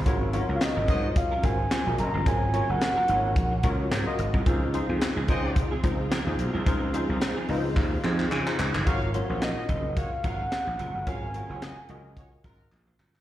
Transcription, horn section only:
X:1
M:4/4
L:1/16
Q:"Swing 16ths" 1/4=109
K:Abmix
V:1 name="Horn section"
z6 [B,Ge]2 z8 | z16 | z6 [CAe]3 z6 z | z16 |
[DBf]2 z [B,Gd] [B,Ge]2 z2 [B,Gd] z [DBf]2 z4 | [DBf]2 z [B,Gd] [B,Ge]2 z2 [B,Gd] z [G,FB]2 z4 |]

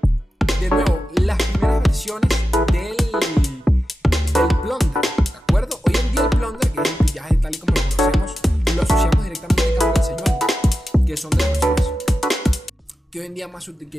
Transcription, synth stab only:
X:1
M:4/4
L:1/16
Q:"Swing 16ths" 1/4=132
K:Bdor
V:1 name="Synth stab"
z6 [DFAc] z6 z [DFAe] z | z6 [EGAB] z4 [EGAB] z4 | z6 [DFAB] z4 [DFAB] z4 | z6 [DEAB] z4 [DEAB] z4 |
z6 [DFAc] z6 z [DFAe] z | z6 [EGAB] z4 [EGAB] z4 | z6 [DFAB] z4 [DFAB] z4 |]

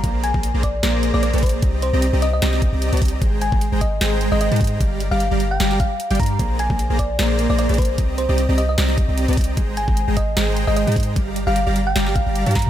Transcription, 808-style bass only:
X:1
M:4/4
L:1/16
Q:"Swing 16ths" 1/4=151
K:Ablyd
V:1 name="808-style bass" clef=bass
B,,,3 B,,,2 B,,,3 B,,,3 B,,,2 B,,,3 | C,,3 C,,2 C,,3 C,,3 C,,2 C,,3 | A,,,3 A,,,2 A,,,3 A,,,3 A,,,2 A,,3 | G,,,3 G,,,2 G,,,3 G,,,3 z2 G,,, G,,2 |
B,,,3 B,,,2 B,,,3 B,,,3 B,,,2 B,,,3 | C,,3 C,,2 C,,3 C,,3 C,,2 C,,3 | A,,,3 A,,,2 A,,,3 A,,,3 A,,,2 A,,3 | G,,,3 G,,,2 G,,,3 G,,,3 G,,,2 G,,3 |]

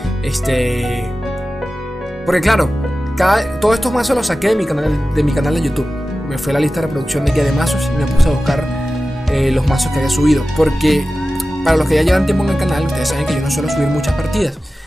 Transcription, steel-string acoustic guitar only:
X:1
M:6/8
L:1/16
Q:3/8=50
K:B
V:1 name="Steel-string acoustic guitar"
[F,B]2 C2 F2 C2 B2 F2 | [C,B]2 B,2 E2 G,2 B2 E2 | [G,,G]2 B,2 D2 F,2 G2 D2 | B,, B, D B, D B, B,, B, D B, D B, |
F, C F C F C F, C F C F C | C, B, E B, E B, C, B, E B, E B, |]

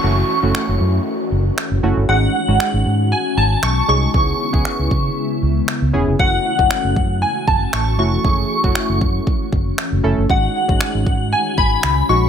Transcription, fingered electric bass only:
X:1
M:4/4
L:1/16
Q:1/4=117
K:F#dor
V:1 name="Fingered electric bass" clef=bass
F,,,2 z F,,, z F,,, F,,2 z2 F,,,2 z F,,, F,,, =G,,, | G,,,2 z G,,, z G,,, G,,3 z G,,,2 B,,,2 ^B,,,2 | C,,2 z C,, z C,, C,2 z2 C,,2 z C,, E,,, ^E,,, | z3 F,,, z F,,, F,,3 z F,,,2 A,,,2 ^E,,,2 |
F,,,2 z F,,, z F,,, F,,2 z2 F,,,2 z F,,, F,,, =G,,, | G,,,2 z G,,, z G,,, G,,3 z G,,,2 C,,2 ^A,,,2 |]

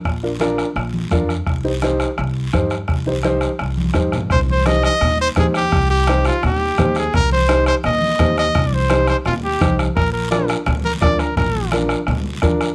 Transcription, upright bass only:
X:1
M:4/4
L:1/8
Q:1/4=170
K:Cm
V:1 name="Upright bass" clef=bass
B,,,4 B,,,2 F,,2 | C,,4 C,,2 G,,2 | C,,4 C,,2 G,,2 | C,,4 E,,2 E,,2 |
C,,4 E,,2 E,,2 | C,,4 E,,2 E,,2 | C,,4 E,,2 C,,2 | B,,,4 D,,2 D,,2 |
B,,,4 D,,2 D,,2 |]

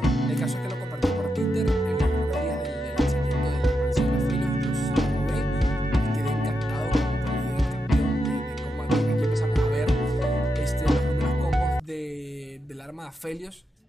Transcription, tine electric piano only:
X:1
M:12/8
L:1/8
Q:3/8=61
K:Bm
V:1 name="Tine electric piano"
z3 B A A2 [cd]2 B2 B- | B z8 z3 | z3 B A A2 [cd]2 B2 f |]
V:2 name="Tine electric piano"
[D,A,C] z3 [D,A,C] z6 z | [D,A,C]12 | [D,A,C] z2 [D,A,C] z8 |]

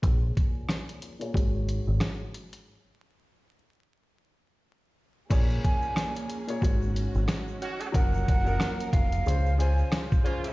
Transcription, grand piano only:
X:1
M:4/4
L:1/16
Q:"Swing 16ths" 1/4=91
K:Bbm
V:1 name="Grand piano"
[B,,B,Ad]6 z [B,,B,Ad] [A,,A,Gd]6 z2 | z16 | [B,,B,Ad]6 z [B,,B,Ad] [A,,A,Gd]6 z2 | [F,G,DB]3 [F,G,DB]4- [F,G,DB] [D,DFc] z [D,DFc]4 [D,DFc]2 |]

